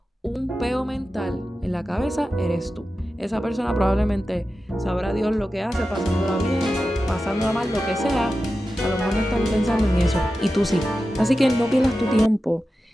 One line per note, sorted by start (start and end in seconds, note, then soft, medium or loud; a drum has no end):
0.25 0.59 A#1 medium
0.49 0.60 C#4 soft
0.49 0.60 F4 soft
0.49 0.60 F#4 soft
0.49 0.60 G#4 medium
0.60 0.93 C#2 medium
0.93 1.27 F#2 medium
1.16 1.28 C#4 soft
1.16 1.28 F4 soft
1.16 1.28 F#4 soft
1.16 1.28 A#4 medium
1.29 1.62 A#2 medium
1.62 1.96 G#2 medium
1.96 2.30 D#2 medium
1.96 2.16 B3 soft
1.96 2.17 D#4 soft
1.96 2.17 F#4 soft
1.96 2.17 A#4 medium
2.31 2.64 F#2 medium
2.31 2.51 B3 soft
2.31 2.51 D#4 soft
2.31 2.51 F#4 soft
2.31 2.51 B4 medium
2.65 2.98 F2 medium
2.98 3.32 D#2 medium
3.32 3.66 C#2 medium
3.32 3.54 B3 soft
3.32 3.54 D#4 soft
3.32 3.54 F#4 soft
3.32 3.55 A#4 soft
3.67 4.00 B1 medium
3.67 3.88 B3 soft
3.67 3.88 D#4 soft
3.67 3.88 F#4 soft
3.67 3.88 B4 medium
4.01 4.22 G#1 medium
4.23 muted upright bass stroke soft
4.35 4.56 A#1 medium
4.57 muted upright bass stroke soft
4.69 5.02 B1 medium
4.69 4.90 D4 soft
4.69 4.90 F4 soft
4.69 4.91 G#4 soft
4.69 4.91 A#4 medium
5.03 5.24 A#1 medium
5.03 5.24 D4 soft
5.03 5.24 F4 soft
5.03 5.25 G#4 soft
5.07 5.25 A#4 medium
5.26 muted upright bass stroke soft
5.37 5.71 A#2 medium
5.72 6.06 D#2 medium
5.72 5.87 D#4 medium
5.72 5.87 F#4 medium
5.72 5.87 C#5 medium
5.72 5.87 F5 medium
5.72 ride medium
5.94 6.26 F#3 medium
5.94 6.27 C#4 soft
5.94 6.27 D#4 medium
5.94 6.27 F4 medium
5.94 6.27 A#4 medium
5.94 snare soft
6.06 6.39 F2 medium
6.06 hi-hat pedal soft
6.06 ride medium
6.11 6.40 A#3 medium
6.11 6.40 F4 medium
6.11 6.40 F#4 medium
6.11 6.40 C#5 medium
6.28 6.39 F#3 medium
6.28 6.39 C#4 soft
6.28 6.39 D#4 soft
6.28 6.40 F4 soft
6.28 6.40 A#4 medium
6.28 ride soft
6.39 6.72 F#2 medium
6.39 ride soft
6.44 6.64 F#3 medium
6.44 6.64 C#4 medium
6.44 6.64 F4 medium
6.44 6.64 A#4 medium
6.61 snare medium
6.61 ride medium
6.66 6.96 F#3 medium
6.66 6.96 C#4 medium
6.66 6.96 F4 medium
6.66 6.96 G#4 medium
6.73 6.94 F2 medium
6.73 6.89 D#4 medium
6.73 6.89 F#4 medium
6.73 6.89 C#5 medium
6.73 6.89 F5 medium
6.73 hi-hat pedal medium
6.95 7.09 C#3 medium
6.95 7.09 A#3 medium
6.95 muted upright bass stroke soft
6.95 kick medium
6.95 ride soft
7.00 7.09 F3 medium
7.00 7.09 F#4 medium
7.07 7.40 E2 medium
7.07 ride medium
7.11 7.32 G#3 medium
7.11 7.32 C#4 medium
7.11 7.32 E4 medium
7.11 7.32 A#4 medium
7.34 7.65 E3 medium
7.34 7.65 A#3 medium
7.34 7.65 C#4 medium
7.34 7.66 G#4 medium
7.41 7.74 C#2 medium
7.41 hi-hat pedal medium
7.41 ride medium
7.63 7.96 E3 medium
7.63 7.96 A#3 medium
7.63 7.96 C#4 medium
7.63 7.96 G4 medium
7.63 ride soft
7.75 8.08 D#2 medium
7.75 8.28 C#5 medium
7.75 8.28 D#5 medium
7.75 8.27 G5 medium
7.75 ride medium
7.97 8.42 G3 medium
7.97 8.42 C#4 medium
7.97 8.42 D#4 soft
7.97 8.42 E4 medium
7.97 8.04 G#4 medium
7.97 8.43 A#4 medium
8.05 8.10 G4 medium
8.09 8.43 A#1 medium
8.09 8.21 F4 medium
8.09 hi-hat pedal medium
8.09 ride medium
8.21 8.32 G4 medium
8.32 ride soft
8.43 8.76 G#1 medium
8.43 ride medium
8.65 snare soft
8.77 8.98 F#1 medium
8.77 9.10 G#3 medium
8.77 9.10 D#4 medium
8.77 9.10 F#4 medium
8.77 9.10 B4 loud
8.77 hi-hat pedal medium
8.77 ride medium
8.99 9.08 F#4 medium
8.99 9.08 B4 medium
8.99 9.08 D#5 medium
8.99 9.08 G#5 medium
8.99 muted upright bass stroke soft
8.99 ride soft
9.11 9.45 G#1 medium
9.11 9.33 F#3 medium
9.11 9.33 B3 medium
9.11 9.33 D#4 medium
9.11 9.33 A#4 loud
9.11 ride medium
9.34 9.66 F#3 medium
9.34 9.78 G#3 medium
9.34 9.78 B3 soft
9.34 9.66 B3 medium
9.34 9.78 D#4 soft
9.34 9.66 D#4 medium
9.34 9.79 F#4 medium
9.34 9.66 G#4 medium
9.34 9.79 A#4 medium
9.46 9.79 A#1 medium
9.46 hi-hat pedal medium
9.46 ride medium
9.67 9.81 D#3 medium
9.67 9.80 G#3 medium
9.67 9.80 B3 medium
9.67 9.76 E4 medium
9.67 9.81 F#4 medium
9.67 9.76 A#4 medium
9.67 9.76 D5 medium
9.67 9.76 A5 medium
9.67 ride soft
9.79 10.13 C2 medium
9.79 10.03 G3 medium
9.79 10.03 D4 medium
9.79 10.03 E4 medium
9.79 10.03 A#4 medium
9.79 ride medium
10.01 10.35 D4 medium
10.01 10.35 E4 medium
10.01 10.35 A4 medium
10.01 kick medium
10.01 ride medium
10.05 10.35 G3 medium
10.13 10.34 D2 medium
10.13 10.29 E4 medium
10.13 10.29 A#4 medium
10.13 10.29 D5 medium
10.13 10.29 A5 medium
10.13 hi-hat pedal soft
10.35 11.01 E3 medium
10.35 11.01 A#3 medium
10.35 muted upright bass stroke soft
10.35 ride soft
10.39 11.02 D4 medium
10.39 11.02 G4 medium
10.46 10.68 E2 medium
10.46 ride medium
10.69 11.14 G3 medium
10.69 11.15 D4 soft
10.69 11.15 E4 soft
10.69 11.15 A4 medium
10.69 11.15 A#4 soft
10.69 muted upright bass stroke soft
10.69 snare soft
10.69 ride soft
10.81 11.14 A2 medium
10.81 10.97 E4 medium
10.81 10.97 A#4 medium
10.81 10.97 D5 medium
10.81 10.97 A5 medium
10.81 hi-hat pedal medium
10.81 ride medium
11.15 11.49 B2 medium
11.15 11.31 D#4 medium
11.15 11.31 B4 medium
11.15 11.31 C#5 medium
11.15 11.31 A#5 medium
11.15 ride medium
11.37 11.77 F#3 medium
11.37 11.77 C#4 medium
11.37 11.78 D#4 medium
11.37 11.77 A#4 medium
11.37 ride soft
11.50 11.83 A#2 medium
11.50 hi-hat pedal medium
11.50 ride medium
11.72 ride soft
11.81 12.17 G#2 medium
11.81 11.85 B4 medium
11.81 ride medium
11.85 12.19 A#3 medium
11.85 12.19 D#4 medium
11.85 12.18 F#4 medium
11.85 12.19 C#5 medium
12.06 12.26 A#3 medium
12.06 12.26 B3 soft
12.06 12.26 C#4 soft
12.06 12.15 D#4 medium
12.06 12.26 D#4 soft
12.06 12.26 F#4 medium
12.06 12.15 B4 medium
12.06 12.15 C#5 medium
12.06 12.15 A#5 medium
12.18 12.26 F#2 medium
12.18 12.26 C#4 medium
12.18 12.26 F#4 medium
12.18 12.26 A#4 medium
12.18 12.26 D#5 loud
12.18 hi-hat pedal medium
12.18 ride medium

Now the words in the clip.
un peo mental en la cabeza eres tú. Esa persona probablemente sabrá Dios lo que hace, pasándola bien, pasándola mal, lo que sea, a lo mejor no está ni pensando en eso, y tú sí. Así que no pierdas tu tiempo